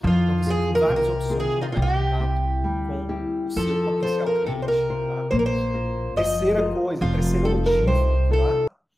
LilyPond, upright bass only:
\new Staff \with { instrumentName = "Upright bass" } { \clef bass \time 2/4 \key f \phrygian \tempo 4 = 70 f,4 c,4 | c,4 d,4 | f,4 c,4 | bes,,4 ges,,4 |
f,,4 c,4 | }